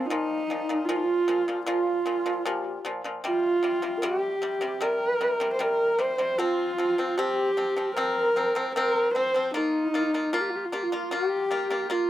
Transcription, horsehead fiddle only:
0.06 D#4
0.85 F4
1.66 F4
3.26 F4
4.04 G4
4.82 A#4
5.53 C5
5.61 A#4
5.99 C5
6.39 F4
7.18 G4
7.95 A#4
8.75 A#4
9.14 C5
9.54 D#4
10.33 F4
10.41 G4
10.50 F4
10.56 G4
10.65 F4
10.74 G4
10.83 F4
11.13 G4
11.91 F4

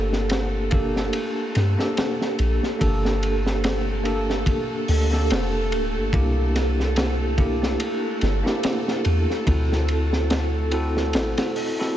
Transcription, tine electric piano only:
Already playing: A#3 D4 G4 A4
0.71 A#3 D4 G4 A4
1.78 A#3 D4 G4 A4
2.79 A#3 D4 G4 A4
4.03 A#3 D4 G4 A4
5.11 A#3 D4 G4 A4
6.13 A#3 D4 E4 G4
7.37 A#3 D4 E4 G4
8.43 A#3 D4 E4 G4
9.46 C4 E4 F#4 A4
10.72 C4 E4 F#4 A4
11.79 C4 E4 F#4 A4

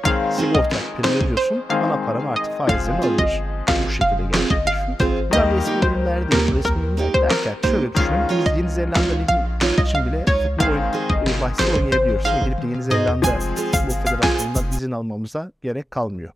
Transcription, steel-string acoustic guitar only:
0.38 C4 D#4 G#4
1.04 C4 D#4 G#4
3.02 C4 F4 G#4
3.68 C4 F4 G#4
4.34 C4 F4 G#4
4.99 C4 F4 G#4
5.65 A#3 D#4 G4
6.31 A#3 D#4 G4
6.97 A#3 D#4 G4
7.63 A#3 D#4 G4
8.29 D#4 F4 C#5
8.95 D#4 F4 C#5
9.61 D#4 F4 C#5
10.27 D#4 F4 C#5
10.93 D#4 G#4 C5
11.59 D#4 G#4 C5
12.24 D#4 G#4 C5
12.90 D#4 G#4 C5
13.56 F4 G#4 C5
14.22 F4 G#4 C5

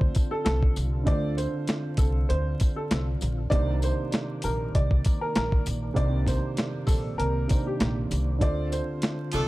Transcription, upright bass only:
0.46 C2
0.77 C2
1.07 D2
1.98 C2
2.30 D2
2.91 C2
3.22 A#1
3.52 C2
4.44 A#1
4.75 C2
5.36 A#1
5.66 A#1
5.97 C2
6.88 A#1
7.19 C2
7.81 A#1
8.11 C2
8.41 D2
9.34 C2

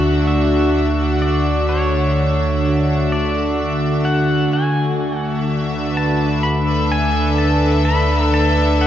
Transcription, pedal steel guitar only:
Already playing: F#5
0.27 E5
1.22 D5
1.69 C#5
3.12 D5
4.05 F#5
4.53 G#5
5.17 F#5
5.97 A5
6.43 B5
6.92 G#5
7.38 A5
7.85 B5
8.34 A5
8.81 F#5

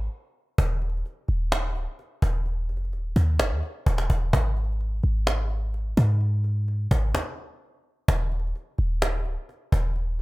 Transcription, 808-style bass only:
0.58 D#1
1.29 D#1
1.75 C#1
2.22 D#1
2.69 F1
2.93 D#1
3.16 D#2
3.40 F#1
3.51 D#2
3.86 D#1
4.10 D#1
4.33 G#1
5.04 G#1
5.97 G#2
6.91 G#1
8.08 D#1
8.79 D#1
9.26 C#1
9.72 D#1

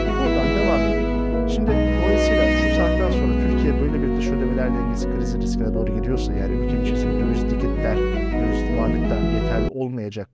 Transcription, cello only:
Already playing: E4
0.09 F#4
0.25 E4
1.68 D#4
3.14 B3
3.88 A#3
6.14 B3
7.60 C#4
7.78 D#4
7.94 F#4
8.14 E4
8.32 D#4
9.04 E4

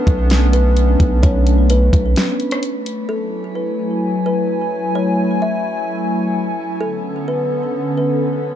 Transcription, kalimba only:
Already playing: B4
0.53 B4
1.23 C#5
1.70 B4
3.09 A4
3.55 B4
4.26 B4
4.95 C#5
5.42 E5
6.81 A4
7.28 B4
7.98 B4

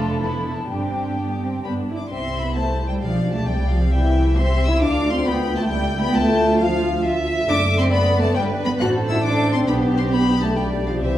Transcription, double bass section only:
Already playing: F1
0.70 G1
1.64 G1
2.11 C2
3.03 B1
3.47 C2
4.82 D2
5.71 C#2
6.16 D2
7.48 F#1
8.36 G1
8.80 A1
9.68 B1
11.02 C2

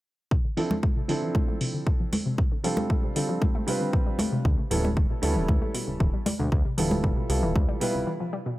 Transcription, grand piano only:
0.57 F3 C4 D4 E4 A4
1.08 F3 C4 D4 E4 A4
2.64 G3 C4 D4 F4 A4
3.16 G3 C4 D4 F4 A4
3.67 G3 C4 D4 F4 B4
4.71 G3 B3 C#4 E4 A4
5.22 G3 B3 C#4 E4 A4
6.78 G3 B3 E4 F4 A4
7.29 G3 B3 E4 F4 A4
7.80 G3 B3 E4 F4 B4

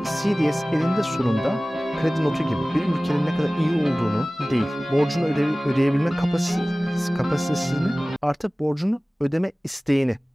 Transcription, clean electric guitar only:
0.04 C3 E3 G3 C4 E4
0.41 E3 G3 C4 E4
0.79 C3 E3 G3 C4 E4
1.18 muted clean electric guitar stroke
1.37 G3 C4 E4
1.74 G3 C4 E4
1.93 E3 G3 C4 E4
2.31 C3 E3 G3 C4 E4
2.50 G3 C4 E4
2.69 F3 G#3 C4 F4
2.88 G#3 C4 F4
3.07 F3 G#3 C4 F4
3.46 F3 G#3 C4 F4
3.83 F3 G#3 C4 F4
4.22 muted clean electric guitar stroke
4.41 G#3 C4 F4
4.60 C#3 G#3 C#4 F4
4.79 G#3 C#4 F4
4.97 C#3 G#3 C#4 F4
5.33 C#3 G#3 C#4 F4
5.52 G#3 C#4 F4
5.71 C#3 G#3 C#4 F4
5.90 G#3 C#4 F4
6.10 F3
6.48 G#3
6.87 F3
7.24 C4
7.62 C3
8.00 G3

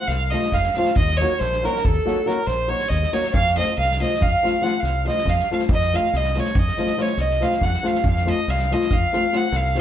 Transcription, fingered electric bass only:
0.08 C2
0.54 F1
0.97 D#2
1.41 A#1
1.85 D#2
2.47 A#1
2.90 D#2
3.34 F2
3.78 C2
4.21 F2
4.83 C2
5.25 F2
5.69 F2
6.13 C2
6.56 F2
7.17 C2
7.61 F2
8.05 F2
8.48 C2
8.92 F2
9.52 C2

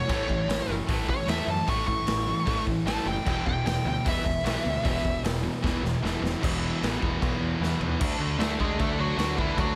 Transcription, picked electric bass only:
0.09 A1
0.29 A1
0.48 A1
0.68 F#1
0.89 A1
1.08 A1
1.27 E2
1.47 F#2
1.68 A1
1.88 A1
2.07 A1
2.47 A1
2.67 A1
2.86 A1
3.06 F#1
3.26 E1
3.47 E1
3.65 E1
3.85 D2
4.06 E1
4.25 E1
4.44 B1
4.65 D2
4.85 E1
5.04 E1
5.24 E1
5.64 E1
5.83 E1
6.03 E1
6.22 E1
6.43 E1
6.83 A1
7.02 E1
7.22 B1
7.40 E2
7.60 E2
7.80 E2
8.01 D2
8.18 D2
8.38 D2
8.60 D2
8.80 D2
9.17 D2
9.57 D2

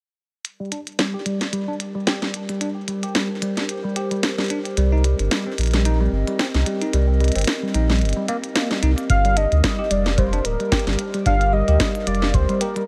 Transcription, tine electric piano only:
0.60 G3
0.72 D4
0.99 G3
1.14 G4
1.26 G3
1.53 G3
1.68 D4
1.95 G3
2.07 G4
2.22 G3
2.49 G3
2.61 D4
2.88 G3
3.03 G4
3.15 G3
3.42 G3
3.57 D4
3.84 G3
3.96 G4
4.11 G3
4.38 G3
4.50 D4
4.77 G3
4.92 D#4
5.04 G3
5.31 G3
5.47 C4
5.74 G3
5.85 D#4
6.01 G3
6.28 G3
6.39 C4
6.66 G3
6.82 D#4
6.93 G3
7.20 G3
7.36 C4
7.63 G3
7.74 D#4
7.90 G3
8.17 G3
8.29 A#3
8.56 A#3
8.71 G3
8.83 D#4
9.25 G3
9.37 D4
9.64 G3
9.79 G4
9.91 G3
10.18 G3
10.33 D4
10.60 G3
10.72 G4
10.87 G3
11.14 G3
11.26 D4
11.53 G3
11.68 G4
11.80 G3
12.07 G3
12.22 D4
12.49 G3
12.61 G4
12.76 G3

